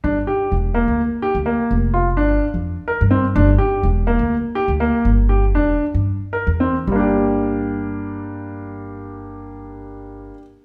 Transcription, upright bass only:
X:1
M:7/8
L:1/16
Q:1/4=121
K:Gdor
V:1 name="Upright bass" clef=bass
G,,,2 z2 E,,,3 D,,2 z2 D,,2 z | F,,,4 G,,,2 z F,,2 z2 G,,3 | G,,,2 z2 E,,,3 D,,2 z2 D,,2 z | G,,,4 E,,,2 z G,,2 z2 E,,3 |
G,,,12- G,,,2- | G,,,12- G,,,2 |]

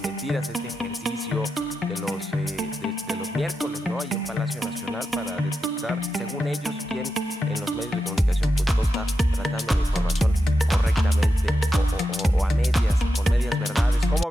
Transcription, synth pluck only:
X:1
M:4/4
L:1/16
Q:"Swing 16ths" 1/4=118
K:Gm
V:1 name="Synth pluck" clef=bass
G, z D, z B,2 B,2 B,2 D, z D2 F,2 | G, z D, z A,2 A,2 A,2 D, z D2 F,2 | G, z D, z B,2 B,2 B,2 D, z D2 F,2 | G, z D, z A,2 A,2 A,2 D, z D2 F,2 |
G, z D, z B,2 B,2 B,2 D, z D2 F,2 | G, z D, z A,2 A,2 A,2 D, z D2 F,2 | G, z D, z B,2 B,2 B,2 D, z D2 F,2 |]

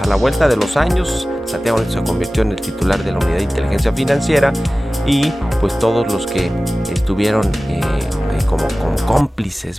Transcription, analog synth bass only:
X:1
M:4/4
L:1/16
Q:"Swing 16ths" 1/4=104
K:Bbm
V:1 name="Analog synth bass" clef=bass
B,,,3 z2 B,,,3 z8 | z6 D,,4 z6 | B,,,3 z2 B,,,3 z8 | z6 B,,,2 A,,,6 B,,,2 |]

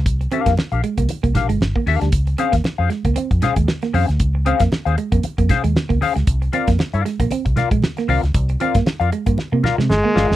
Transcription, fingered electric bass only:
X:1
M:4/4
L:1/16
Q:"Swing 16ths" 1/4=116
K:Cdor
V:1 name="Fingered electric bass" clef=bass
C,,2 z F,, z B,,, z C,, z C,, B,,, G,,, G,,, z E,, D,, | _D,,2 z E,, z F,, z D,, z F,, z E,, z2 F,, =D,, | _D,,3 F,, z E,, z F,, z F,, z E,, z D,, z D,, | C,,2 z F,, z G,, z B,,, z C,, z B,,, z2 C,, _D,, |
C,,2 z G,, z F,, z G,, z C, z C, G,,, z G,,, _G,,, |]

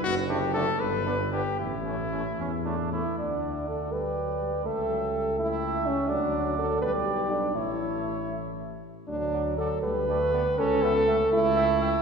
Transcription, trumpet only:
X:1
M:6/8
L:1/8
Q:3/8=80
K:D
V:1 name="Trumpet"
F G A B2 G | E4- E z | f3 g3 | g3 g3 |
f3 g3 | e4- e z | z f f z g g | z g g z g g |]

